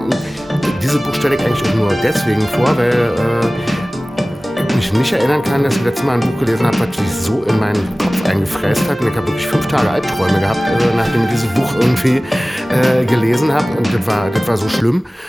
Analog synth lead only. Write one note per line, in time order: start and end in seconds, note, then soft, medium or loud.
0.63 0.74 C5 medium
0.88 1.86 D5 loud
1.91 2.37 G5 loud
2.41 2.68 F5 loud
2.67 2.92 E5 loud
2.92 3.19 D5 loud
3.18 3.43 C5 medium
3.43 3.90 D5 medium
8.76 9.03 C5 medium
9.02 10.03 D5 loud
10.04 11.32 G5 loud
11.31 11.56 F5 loud
11.56 12.03 F5 loud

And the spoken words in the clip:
Und diese Buch stelle ich eigentlich auch nur deswegen vor, weil äh, ich mich nicht erinnern kann, dass ich letztes Mal ein Buch gelesen habe, was sich so in meinen Kopf eingefräst hat. Und ich habe wirklich fünf Tage Albträume gehabt, äh, nachdem ich dieses Buch irgendwie äh, gelesen habe. Und das war, das war so schlimm,